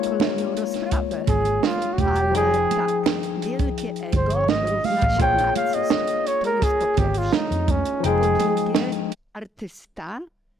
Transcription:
Already playing: tine electric piano G#3 A#3 F4 C#5, flugelhorn D#4
0.03 closed hi-hat
0.20 snare, high conga
0.38 closed hi-hat
0.57 closed hi-hat
0.74 snare, closed hi-hat
0.91 kick, closed hi-hat
1.11 closed hi-hat
1.27 fingered electric bass G#1, flugelhorn G#4, kick, closed hi-hat, muted conga, low conga
1.45 closed hi-hat
1.63 flugelhorn F4, snare, high conga
1.82 closed hi-hat
1.93 flugelhorn F#4
1.98 fingered electric bass E1, flugelhorn G4, kick, closed hi-hat, high conga
2.16 closed hi-hat
2.31 fingered electric bass F1, tine electric piano F3 D#4, closed hi-hat
2.35 flugelhorn G#4, tine electric piano G#4 G5
2.54 closed hi-hat
2.71 closed hi-hat, muted conga
2.88 closed hi-hat
3.06 snare, high conga
3.23 closed hi-hat
3.42 closed hi-hat
3.59 kick, closed hi-hat
3.78 closed hi-hat
3.96 closed hi-hat
4.12 fingered electric bass G1, kick, closed hi-hat, muted conga
4.17 flugelhorn C5
4.30 flugelhorn C#5, closed hi-hat
4.48 fingered electric bass G#1, flugelhorn D#5, snare, high conga
4.67 closed hi-hat
4.84 flugelhorn F5, open hi-hat, high conga
5.01 fingered electric bass A1, kick, closed hi-hat, high conga
5.16 fingered electric bass A#1, tine electric piano A#3 F4, kick, closed hi-hat
5.21 tine electric piano G#4 C#5, flugelhorn G5, muted conga
5.38 closed hi-hat
5.55 flugelhorn F5, closed hi-hat, muted conga
5.73 flugelhorn D#5, closed hi-hat
5.90 snare, high conga
6.07 closed hi-hat
6.27 flugelhorn C#5, closed hi-hat
6.44 flugelhorn A#4, closed hi-hat
6.62 flugelhorn G#4, kick, closed hi-hat
6.81 closed hi-hat
6.97 fingered electric bass G#1, flugelhorn G4, kick, closed hi-hat, muted conga, low conga
7.14 flugelhorn F4, closed hi-hat
7.32 flugelhorn D#4, muted fingered electric bass stroke, snare, high conga
7.51 fingered electric bass F2, closed hi-hat
7.68 flugelhorn C#4, kick, closed hi-hat, high conga
7.85 closed hi-hat
8.00 tine electric piano F3 D#4, closed hi-hat
8.04 fingered electric bass F1, tine electric piano G#3 G5, flugelhorn G#4, muted conga
8.23 closed hi-hat
8.40 closed hi-hat, muted conga
8.57 closed hi-hat
8.75 snare, high conga
8.92 closed hi-hat
9.12 closed hi-hat

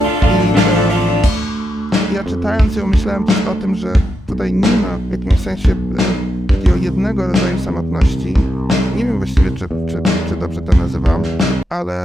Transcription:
Already playing: string section F4 A4 D5, upright piano A4 D5 F5
0.07 clean electric guitar A3, steel-string acoustic guitar D4 F4 A4
0.20 fretless electric bass A1, clean electric guitar D3 A3, steel-string acoustic guitar F3 D4 F4 A4, upright piano A4 D5 F5, kick, open hi-hat
0.38 steel-string acoustic guitar A4, muted clean electric guitar stroke, snare
0.42 steel-string acoustic guitar D4 F4
0.55 steel-string acoustic guitar D3 F3 D4 F4 A4, clean electric guitar A3, upright piano A4 D5 F5, snare, open hi-hat
0.73 clean electric guitar A3, steel-string acoustic guitar D4 F4 A4, snare
0.88 clean electric guitar D3 A3, steel-string acoustic guitar F3 D4 F4, open hi-hat
0.93 steel-string acoustic guitar A4
1.07 steel-string acoustic guitar D4 F4 A4
1.23 fretless electric bass D2, kick, crash
1.92 snare, open hi-hat
2.26 fretless electric bass F2
2.59 fretless electric bass D2, kick, open hi-hat
2.93 fretless electric bass D2, kick
3.28 snare, open hi-hat
3.95 fretless electric bass G1, kick, open hi-hat
4.28 fretless electric bass B1
4.63 snare, open hi-hat
5.31 fretless electric bass G1, kick, open hi-hat
5.64 fretless electric bass B1, kick
5.98 snare, open hi-hat
6.49 fretless electric bass G2, kick
6.66 fretless electric bass C2, kick, open hi-hat
7.34 snare, open hi-hat
7.68 fretless electric bass E2
8.01 fretless electric bass C2, kick, open hi-hat
8.35 fretless electric bass C2, kick
8.69 snare, open hi-hat
9.37 fretless electric bass C2, kick, open hi-hat
9.71 fretless electric bass E2
10.05 snare, open hi-hat
10.72 fretless electric bass C2, kick, open hi-hat
11.06 fretless electric bass E2, kick
11.23 snare
11.39 fretless electric bass C2, snare, open hi-hat

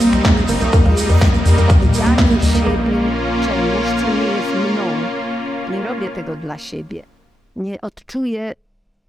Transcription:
Already playing: supersaw synth G3 C4 D#4
0.00 synth pluck A#3, open hi-hat, shaker
0.13 analog synth bass C2, finger snap, closed hi-hat, shaker
0.24 synth pluck A#3, kick, snare, closed hi-hat, shaker
0.37 closed hi-hat, shaker
0.48 analog synth bass G1, synth pluck A#3, open hi-hat, shaker
0.61 analog synth bass C2, closed hi-hat, shaker
0.73 supersaw synth G3 A#3, synth pluck A#4, kick, closed hi-hat, shaker
0.85 analog synth bass D#2, synth pluck F4, closed hi-hat
0.97 open hi-hat, shaker
1.10 analog synth bass F2, synth pluck A#4, closed hi-hat, shaker
1.21 kick, snare, closed hi-hat, shaker
1.34 synth pluck A#3, closed hi-hat, shaker
1.46 analog synth bass F2, open hi-hat, shaker
1.58 analog synth bass F2, synth pluck A#3, closed hi-hat, shaker
1.70 kick, closed hi-hat, shaker
1.82 analog synth bass D#2, synth pluck A#2, closed hi-hat, shaker
1.94 open hi-hat, shaker
2.06 analog synth bass D#2, synth pluck A#3, closed hi-hat, shaker
2.18 synth pluck A#3, kick, snare, closed hi-hat, shaker
2.30 synth pluck A#3, closed hi-hat, shaker
2.42 analog synth bass D#2, open hi-hat, shaker
2.54 analog synth bass D#2, synth pluck A#3, closed hi-hat, shaker
2.66 analog synth bass A#1, synth pluck A#3, supersaw synth A#3 C#4 F4

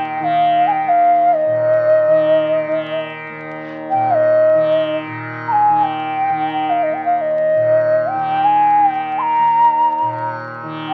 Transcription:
Already playing: tanpura D#2 A#2 D#3, bansuri G5
0.17 tanpura D#3, bansuri G5
0.24 bansuri F5
0.67 bansuri G#5
0.72 bansuri G5
0.84 tanpura D#2
0.89 bansuri F5
1.34 bansuri D#5
1.45 tanpura A#2
2.07 tanpura D#3
2.67 tanpura D#3
3.29 tanpura D#2
3.90 tanpura A#2, bansuri G5
4.11 bansuri D#5 F5
4.55 tanpura D#3
5.06 tanpura A#2
5.48 bansuri A#5
5.52 bansuri G#5
5.68 tanpura D#3
5.83 bansuri G5
6.30 tanpura D#3
6.53 bansuri G5
6.70 bansuri F5
6.83 bansuri D#5
6.90 tanpura D#2
6.94 bansuri G5
7.05 bansuri F5
7.18 bansuri D#5 F5
7.54 tanpura A#2
8.07 bansuri G5
8.14 tanpura D#3
8.45 bansuri G#5
8.77 tanpura D#3
8.86 bansuri G5
9.19 bansuri A#5 C6
9.38 tanpura D#2
10.00 tanpura A#2
10.63 tanpura D#3
10.89 bansuri G5

